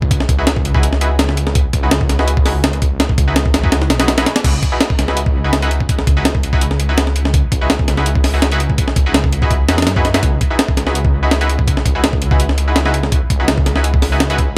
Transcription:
Already playing: C#2
0.02 kick
0.11 kick, closed hi-hat
0.20 snare
0.29 C#2, kick, closed hi-hat
0.38 D#4 E4 F#4 G#4 B4
0.47 snare, closed hi-hat
0.56 kick
0.65 C#2, closed hi-hat
0.75 D#4 E4 F#4 G#4 B4, kick
0.83 closed hi-hat
0.93 snare
1.01 D#4 E4 F#4 G#4 B4, closed hi-hat
1.19 snare, closed hi-hat
1.29 snare
1.37 closed hi-hat
1.47 snare
1.55 kick, closed hi-hat
1.73 C#2, kick, closed hi-hat
1.83 D#4 E4 F#4 G#4 B4
1.91 snare, closed hi-hat
2.01 kick
2.09 C#2, snare, closed hi-hat
2.19 D#4 E4 F#4 G#4 B4, snare
2.28 closed hi-hat
2.37 kick
2.46 D#4 E4 F#4 G#4 B4, snare, open hi-hat
2.64 snare, closed hi-hat
2.73 closed hi-hat
2.82 kick, closed hi-hat
3.00 snare, closed hi-hat
3.09 kick
3.18 C#2, kick, closed hi-hat
3.28 D#4 E4 F#4 G#4 B4
3.36 snare, closed hi-hat
3.46 kick
3.54 C#2, snare, closed hi-hat
3.64 D#4 E4 F#4 G#4 B4, kick
3.72 snare, closed hi-hat
3.82 snare
3.90 B1, snare, closed hi-hat
4.00 D#4 E4 F#4 G#4 B4, snare, closed hi-hat
4.08 snare, closed hi-hat
4.18 D#4 E4 F#4 G#4 B4, snare, closed hi-hat
4.26 snare, closed hi-hat
4.36 snare, closed hi-hat
4.44 C#2, kick, closed hi-hat, crash
4.63 kick, closed hi-hat
4.72 D#4 E4 F#4 G#4 B4
4.81 snare, closed hi-hat
4.90 kick
4.99 C#2, snare, closed hi-hat
5.08 D#4 E4 F#4 G#4 B4, snare
5.17 closed hi-hat
5.26 kick
5.44 D#4 E4 F#4 G#4 B4
5.53 snare, closed hi-hat
5.62 D#4 E4 F#4 G#4 B4, closed hi-hat
5.71 closed hi-hat
5.80 kick
5.89 kick, closed hi-hat
5.99 snare
6.07 C#2, kick, closed hi-hat
6.17 D#4 E4 F#4 G#4 B4
6.25 snare, closed hi-hat
6.35 kick
6.43 C#2, closed hi-hat
6.53 D#4 E4 F#4 G#4 B4, kick
6.61 closed hi-hat
6.71 snare
6.80 closed hi-hat
6.89 D#4 E4 F#4 G#4 B4
6.98 snare, closed hi-hat
7.07 snare
7.16 closed hi-hat
7.25 snare
7.34 kick, closed hi-hat
7.52 C#2, kick, closed hi-hat
7.61 D#4 E4 F#4 G#4 B4
7.70 snare, closed hi-hat
7.79 kick
7.88 C#2, snare, closed hi-hat
7.97 D#4 E4 F#4 G#4 B4, snare
8.06 closed hi-hat
8.15 kick
8.24 snare, open hi-hat
8.34 D#4 E4 F#4 G#4 B4
8.42 snare, closed hi-hat
8.52 D#4 E4 F#4 G#4 B4, closed hi-hat
8.60 closed hi-hat
8.70 kick
8.78 kick, closed hi-hat
8.88 snare
8.96 C#2, kick, closed hi-hat
9.06 D#4 E4 F#4 G#4 B4
9.14 snare, closed hi-hat
9.24 kick
9.33 C#2, closed hi-hat
9.42 D#4 E4 F#4 G#4 B4, kick
9.51 kick, closed hi-hat
9.69 E2 D#4 E4 F#4 G#4 B4, snare, closed hi-hat
9.78 snare, closed hi-hat
9.82 snare, closed hi-hat
9.87 F#2, snare, closed hi-hat
9.96 D#4 E4 F#4 G#4 B4, kick
10.05 snare, closed hi-hat
10.14 D#4 E4 F#4 G#4 B4, snare, closed hi-hat
10.23 C#2, kick, closed hi-hat
10.41 kick, closed hi-hat
10.50 D#4 E4 F#4 G#4 B4
10.59 snare, closed hi-hat
10.68 kick
10.77 C#2, snare, closed hi-hat
10.87 D#4 E4 F#4 G#4 B4, snare
10.95 closed hi-hat
11.05 kick
11.23 D#4 E4 F#4 G#4 B4
11.31 snare, closed hi-hat
11.41 D#4 E4 F#4 G#4 B4, closed hi-hat
11.49 closed hi-hat
11.59 kick
11.67 kick, closed hi-hat
11.77 snare
11.86 C#2, kick, closed hi-hat
11.95 D#4 E4 F#4 G#4 B4
12.04 snare, closed hi-hat
12.13 kick
12.22 C#2, closed hi-hat
12.31 D#4 E4 F#4 G#4 B4, kick
12.40 closed hi-hat
12.49 snare
12.58 closed hi-hat
12.68 D#4 E4 F#4 G#4 B4
12.76 snare, closed hi-hat
12.85 D#4 E4 F#4 G#4 B4, snare
12.94 closed hi-hat
13.03 snare
13.12 kick, closed hi-hat
13.30 C#2, kick, closed hi-hat
13.40 D#4 E4 F#4 G#4 B4
13.48 snare, closed hi-hat
13.58 kick
13.66 C#2, snare, closed hi-hat
13.76 D#4 E4 F#4 G#4 B4, snare
13.84 closed hi-hat
13.94 kick
14.02 snare, open hi-hat
14.12 D#4 E4 F#4 G#4 B4
14.20 snare, closed hi-hat
14.30 D#4 E4 F#4 G#4 B4, closed hi-hat
14.38 kick, closed hi-hat

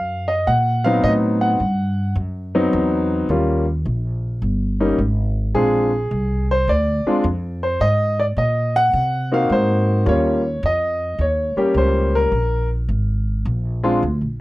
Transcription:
Already playing: F#2 F5
0.28 D#5
0.47 A#2 F#5
0.84 F#3 B3 C4 D#4 F5
1.03 A2 D#5
1.41 F#5
1.60 G2
2.16 F#2
2.55 F#3 B3 C4 D#4
2.73 E2
3.29 D#2 G3 A#3 C#4 F4
3.85 A#1
4.42 G1
4.80 G3 A#3 C#4 D#4
4.99 G#1
5.55 A#1 G#3 C4 D4 F4 G#4
6.11 C2
6.51 C5
6.68 D2 D5
7.06 G#3 C4 D4 F4, muted upright bass stroke
7.24 F2
7.63 C5
7.80 G#2 D#5
8.20 D5
8.37 A#2 D#5
8.76 F#5
8.93 C3
9.32 A#3 C4 D#4 F#4 F5
9.49 G#2 C5
10.06 D#2 G3 A#3 C#4 F4 C#5
10.63 F2 D#5
11.19 D#2 C#5
11.56 G3 A#3 C#4 G4, muted upright bass stroke
11.74 C#2 C5
12.15 A#4
12.32 A#1
12.89 G#1
13.45 A#1
13.83 G#3 C4 D4 F4
14.03 D2
14.21 A#1

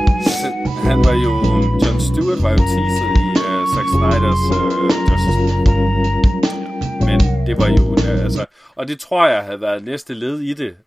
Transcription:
Already playing: G#3 D#4 F#4 B4 G#5
0.07 muted fingered electric bass stroke, kick, closed hi-hat, high conga
0.26 F#5, snare, closed hi-hat, muted conga
0.65 B5, muted fingered electric bass stroke, open hi-hat, muted conga, low conga
0.83 B1 G#3 D#4 F#4 B4, closed hi-hat
1.03 C#2, kick, closed hi-hat, high conga
1.24 closed hi-hat
1.42 A#1 G#3 C#4 D#4 B4, closed hi-hat, high conga
1.50 F4
1.62 closed hi-hat
1.81 B1 C#4, snare, closed hi-hat, muted conga
1.99 high conga
2.19 open hi-hat, low conga
2.39 F1, closed hi-hat
2.57 F#1 F#3 C#4 F4 A#4 A#5, kick, closed hi-hat, muted conga
2.77 high conga
2.96 closed hi-hat
3.15 muted fingered electric bass stroke, kick, closed hi-hat, high conga
3.34 C#4 C#6, snare, closed hi-hat, muted conga
3.73 muted fingered electric bass stroke, closed hi-hat, muted conga, low conga
3.92 F1 F#3 C#4 F4 G#4, closed hi-hat
4.11 C6, closed hi-hat, high conga
4.31 closed hi-hat
4.49 F#3 C#4 F4 A#4, closed hi-hat, muted conga, high conga
4.70 closed hi-hat
4.89 A#5, snare, closed hi-hat
5.07 F1, kick, closed hi-hat, high conga
5.26 F#1 F#3 C#4 F4 A#4, open hi-hat, low conga
5.47 snare, closed hi-hat
5.66 G1 G3 C#4 F4 A#4 A#5, kick, closed hi-hat, muted conga
5.87 high conga
6.04 closed hi-hat, muted conga
6.24 muted fingered electric bass stroke, kick, closed hi-hat, high conga
6.43 G5, snare, closed hi-hat
6.81 muted fingered electric bass stroke, closed hi-hat, low conga
7.00 A#1 G3 C#4 F4 C#5, closed hi-hat
7.19 C2 A#4, kick, closed hi-hat, muted conga, high conga
7.58 A1 G3 C4 D#4 A#4, closed hi-hat, muted conga, high conga
7.66 E4
7.77 kick, closed hi-hat
7.97 A#1, snare, closed hi-hat, muted conga
8.15 closed hi-hat, high conga
8.35 closed hi-hat, muted conga, low conga

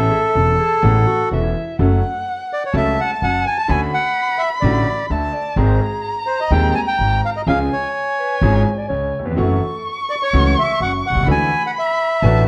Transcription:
Already playing: A4 E5
0.10 G#4
0.21 A4
0.35 E1 E2 E3 B3 C#4 A4 A5
0.59 G#4
0.83 A1 A2 E3 B3 C#4 A4 F#5
1.06 F#4
1.31 E1 E2 E3 B3 C#4 A4 E5
1.43 E4
1.79 F#1 F#2 F#3 A3 C#4 A4 F#5
2.53 D5
2.66 C#5
2.74 C#2 C#3 F#3 A3 C#4 A4 E5 A5
3.01 F#5
3.22 F#1 F#2 F#3 F#5
3.46 G#5
3.58 A5
3.68 D2 D3 A3 C#4 F#4 G#5 B5
3.94 F#5
4.38 E5
4.61 A1 A2 D3 A3 C#4 F#4 D5
5.10 D2 D3 E5 A5
5.34 D5
5.56 G#1 G#2 D#3 G#3 C4 G#4 C5 A#5
5.81 G#4
6.27 C5
6.40 D#5
6.51 D#1 D#2 D#3 G#3 C4 G#4 G5
6.75 G#5
6.87 G5
6.99 G#1 G#2
7.25 F5
7.36 D#5
7.46 C#2 C#3 F3 G#3 C#4 G#4 F5 G#5
7.72 C#5
7.94 G#5
8.19 B4
8.41 G#1 G#2 F3 G#3 C#4 G#4 C#5
8.78 D5
8.88 C#2 C#3 C#5
9.19 D#2
9.25 E2 B4
9.31 F2
9.36 F#1 F#2 E3 F#3 A3 C#4 F#4 A4 C#6
10.10 D5
10.23 C#5
10.33 C#2 C#3 E3 A3 C#4 F#4
10.59 E5
10.80 F#1 F#2 F#3 F#5
11.07 B1 F#5
11.11 B1 C2
11.15 C2
11.21 C#2
11.27 D2 D3 E3 A3 D4 F#4 B5
11.31 G#5
11.67 F#5
11.79 E5
12.22 A1 A2 E3 A3 D4 F#4 B4 A5

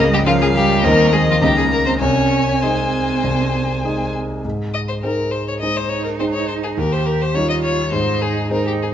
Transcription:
Already playing: C#2 C#3 A#3 D#5
0.11 G3 G4
0.25 F3 C#4 F4 A#4 F5
0.40 G#3 G#4
0.54 G3 G4
0.83 D#2 D#3 A#3 C4 D#4 A#4 D#5
1.12 G#3 G#4
1.27 F3 F4
1.42 C#2 C#3 G3 A#3 D#4 G4 D#5 A#5
1.56 G#3 G#4
1.71 A#3 A#4
1.86 C4 C5
2.00 C2 C3 C#4 C#5 G#5
2.61 G#3 C4 D#4 C5 D#5
3.23 C2 C3
3.84 G#3 D#4 D#5
4.45 G#2
4.74 D#5
4.88 C5
5.02 G#3 C4 D#4 A#4 C5
5.31 C5
5.48 C#5
5.60 G#3 D#4 C5 D#5
5.77 C5
5.89 C#5
6.04 A#4
6.19 G#3 C4 D#4 C5
6.33 C#5
6.48 C5
6.63 G#4
6.77 D#2 G4 A#4
6.92 C5
7.06 A#4
7.22 C5
7.35 G3 C#4 D#4 F4 C#5
7.49 D#5
7.62 C#5
7.92 G#2 D#4 C5
8.22 G#4
8.50 G#3 C4 D#4 A#4 C5
8.67 G4
8.82 G#4

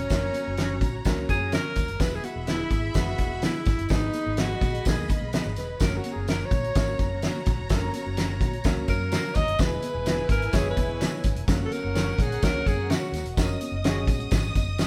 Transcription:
Already playing: C#4 F#4 C#5 A#5
0.10 F#1 F#3 A#3 C#4 A#4, kick, snare, closed hi-hat, tambourine
0.33 closed hi-hat, tambourine, muted conga, high conga
0.47 F#1
0.57 C#4 F#4 A#4 C#5, snare, closed hi-hat, tambourine, muted conga
0.81 A#1, kick, closed hi-hat, tambourine, muted conga, high conga, low conga
1.05 C#2 F#3 A#3 C#4 A#4, kick, snare, closed hi-hat, tambourine
1.28 F#2 G#4, kick, closed hi-hat, tambourine, high conga
1.52 C#4 F#4 A#4 C#5, snare, closed hi-hat, tambourine, muted conga, high conga
1.65 high conga
1.75 D#2, kick, closed hi-hat, tambourine, muted conga, low conga
1.88 F#1, closed hi-hat
2.00 E1 G#3 B3 E4 G#4 B4 E5 B5, kick, snare, closed hi-hat, tambourine, muted conga
2.15 G#4
2.23 F#4, closed hi-hat, tambourine, high conga
2.36 E1
2.47 B3 E4 G#4 B4, snare, closed hi-hat, tambourine
2.70 G#1, kick, closed hi-hat, tambourine, muted conga, high conga, low conga
2.94 F#1 G#3 B3 E4 F#4 B4, kick, snare, closed hi-hat, tambourine
3.18 E1, kick, closed hi-hat, tambourine, muted conga, high conga
3.42 B3 E4 G#4 B4, snare, closed hi-hat, tambourine, muted conga, high conga
3.55 high conga
3.65 G#1, kick, snare, closed hi-hat, tambourine, low conga
3.79 F#1, closed hi-hat
3.89 G#1 G#3 B3 D#4 G#4 B4 D#5 B5, kick, snare, closed hi-hat, tambourine
3.93 D#4
4.13 closed hi-hat, tambourine, muted conga, high conga
4.26 G#1
4.37 B3 D#4 F#4 G#4 B4, snare, closed hi-hat, tambourine, muted conga
4.61 A#1, kick, closed hi-hat, tambourine, muted conga, high conga, low conga
4.74 closed hi-hat
4.85 B1 G#3 A#3 B3 D#4 G#4, kick, snare, closed hi-hat, tambourine
4.98 D#2
5.08 kick, closed hi-hat, tambourine, high conga
5.22 B1
5.33 B3 D#4 G#4 B4, snare, closed hi-hat, tambourine, high conga
5.45 G#1, high conga
5.56 E1 B4, snare, closed hi-hat, tambourine, low conga
5.80 F#1 F#3 A#3 C#4 F#4 A#4 C#5 A#5, kick, snare, closed hi-hat, tambourine, muted conga
5.97 F#4
6.04 closed hi-hat, tambourine, muted conga, high conga
6.13 F#1 G#4
6.27 A#3 C#4 F#4 A#4, snare, closed hi-hat, tambourine
6.46 C#5
6.51 A#1, kick, closed hi-hat, tambourine, muted conga, high conga, low conga
6.64 closed hi-hat
6.75 G#1 F#3 A#3 C#4 A#4, kick, snare, closed hi-hat, tambourine
6.99 F#1, kick, closed hi-hat, tambourine, high conga
7.22 A#3 C#4 F#4 A#4, snare, closed hi-hat, tambourine, muted conga, high conga
7.36 high conga
7.46 A#1, kick, snare, closed hi-hat, tambourine, muted conga, low conga
7.59 E1
7.69 F#1 F#3 A#3 C#4 A4, kick, snare, closed hi-hat, tambourine, muted conga
7.76 A#4
7.94 closed hi-hat, tambourine, high conga
8.06 F#1
8.17 A#3 C#4 F#4 A#4, snare, closed hi-hat, tambourine
8.40 A#1, kick, closed hi-hat, tambourine, muted conga, high conga, low conga
8.53 closed hi-hat
8.64 C#2 F#3 A#3 C#4 A#4, kick, snare, closed hi-hat, tambourine
8.88 F#2 A#4, kick, closed hi-hat, tambourine, muted conga, high conga
9.12 A#3 C#4 F#4 A#4, snare, closed hi-hat, tambourine, high conga
9.25 high conga
9.34 D#2 D#5, kick, snare, closed hi-hat, tambourine, low conga
9.48 F#1, closed hi-hat
9.59 E1 G#3 B3 E4 B4 G#5, kick, snare, closed hi-hat, tambourine, muted conga
9.82 closed hi-hat, tambourine, high conga
9.95 E1
10.06 B3 E4 G#4 B4, snare, closed hi-hat, tambourine
10.29 G#1 A#4, kick, closed hi-hat, tambourine, muted conga, high conga, low conga
10.42 closed hi-hat
10.53 F#1 G#3 B3 E4 G#4 C#5, kick, snare, closed hi-hat, tambourine
10.71 B4
10.77 E1, kick, closed hi-hat, tambourine, muted conga, high conga
11.01 B3 E4 G#4 B4, snare, closed hi-hat, tambourine, high conga
11.13 high conga
11.24 G#1, kick, closed hi-hat, tambourine, low conga
11.36 E1, closed hi-hat
11.47 F#1 F#3 A#3 C#4 A#4 F#5, kick, snare, closed hi-hat, tambourine
11.65 A4
11.72 A#4, closed hi-hat, tambourine, high conga
11.84 F#1
11.95 C#4 F#4 A#4 C#5, snare, closed hi-hat, tambourine, muted conga
12.07 low conga
12.18 A#1 G#4, kick, closed hi-hat, tambourine, muted conga, high conga, low conga
12.32 closed hi-hat
12.42 C#2 F#3 A#3 C#4 A#4 C#5, kick, snare, closed hi-hat, tambourine
12.66 F#2 G#4, kick, closed hi-hat, tambourine, high conga
12.90 C#4 F#4 A#4 C#5, snare, closed hi-hat, tambourine, muted conga, high conga
13.03 high conga
13.12 D#2, snare, closed hi-hat, tambourine, muted conga, low conga
13.24 E1, closed hi-hat
13.37 F#1 C#4 F#4 A#4 D#5 D#6, kick, snare, closed hi-hat, tambourine
13.61 closed hi-hat, tambourine, muted conga, high conga
13.72 F#1
13.84 C#4 F#4 G#4 A#4 C#5, snare, closed hi-hat, tambourine, muted conga
13.97 low conga
14.07 A#1, kick, closed hi-hat, tambourine, high conga, low conga
14.20 closed hi-hat
14.31 G#1, kick, snare, closed hi-hat, tambourine
14.55 F#1, kick, closed hi-hat, tambourine, high conga
14.78 C#4 F#4 A#4 C#5, snare, closed hi-hat, tambourine, high conga

